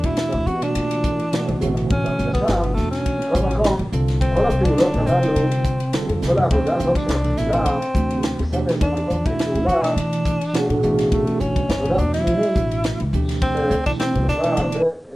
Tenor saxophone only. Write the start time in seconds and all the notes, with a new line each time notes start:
0.05 E4
0.47 F#4
0.63 D4
1.91 C#4
2.34 B3
2.75 A3
2.91 C#4
4.21 C4
4.64 D4
5.07 C4
6.52 C4
6.96 D4
7.38 E4
7.53 C4
8.82 D4
9.26 E4
9.68 F#4
9.83 D4
11.12 A3
11.40 C#4
11.98 D4
12.14 E4
13.42 C4
13.86 D4
14.00 C4
14.29 D4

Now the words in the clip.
אם הצלחתי להעביר נכון את ההרגשה, מכל מקום, כל הפעולות הללו, אה, כל העבודה הזאת של התפילה, נתפסה באיזה מקום כפעולה של עבודה פנימית ש... שהיא מלווה הרבה,